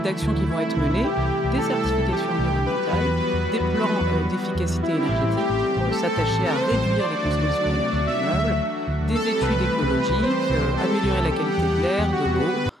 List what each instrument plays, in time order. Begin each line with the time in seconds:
Already playing: analog synth pad D3 E3 F#3 A3 E4, supersaw synth A4
0.23 picked electric bass D2
0.36 picked electric bass D2
0.49 analog synth pad C3 G3, supersaw synth E4
0.77 picked electric bass C2
0.90 picked electric bass C2
1.04 supersaw synth G4
1.17 picked electric bass C2
1.44 picked electric bass C2
1.58 supersaw synth A4
1.85 picked electric bass C2
1.98 picked electric bass C2
2.12 supersaw synth G4
2.39 picked electric bass C2
2.53 picked electric bass C2
2.66 analog synth pad F#3 B3 F#4, supersaw synth B4
2.93 picked electric bass E2
3.07 picked electric bass E2
3.34 picked electric bass E2
3.60 picked electric bass E2
3.74 supersaw synth B4
4.01 picked electric bass E2
4.14 picked electric bass E2
4.55 picked electric bass E2
4.68 picked electric bass E2
4.82 analog synth pad A3 C4 G4, supersaw synth E4
5.09 picked electric bass A1
5.23 picked electric bass A1
5.37 supersaw synth G4
5.50 picked electric bass A1
5.77 picked electric bass A1
5.91 supersaw synth A4
6.17 picked electric bass A1
6.31 picked electric bass A1
6.45 supersaw synth C5
6.72 picked electric bass A1
6.85 picked electric bass A1
6.98 analog synth pad F#3 D4 F#4, supersaw synth D5
7.25 picked electric bass D2
7.39 picked electric bass D2
7.66 picked electric bass D2
7.93 picked electric bass D2
8.07 supersaw synth E5
8.34 picked electric bass D2
8.47 picked electric bass D2
8.88 picked electric bass D2
9.01 picked electric bass D2
9.14 analog synth pad E3 G3 C4 G4, supersaw synth A4
9.42 picked electric bass C2, supersaw synth B4
9.55 picked electric bass C2
9.82 picked electric bass C2
10.09 picked electric bass C2
10.23 supersaw synth C5
10.50 picked electric bass C2
10.63 picked electric bass C2
10.77 supersaw synth A4
11.04 picked electric bass C2
11.17 picked electric bass C2
11.31 analog synth pad B3 F#5, supersaw synth G4
11.58 picked electric bass E2
11.71 picked electric bass E2
11.98 picked electric bass E2
12.12 supersaw synth F#4
12.26 picked electric bass E2
12.39 analog synth pad D3 B4, supersaw synth B4
12.66 picked electric bass G1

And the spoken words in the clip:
d'actions qui vont être menées, des certifications environnementales, des plans euh, d'efficacité énergétique pour euh, s'attacher à réduire les consommations d'énergie de l'immeuble, des études écologiques, euh, améliorer la qualité de l'air, de l'eau,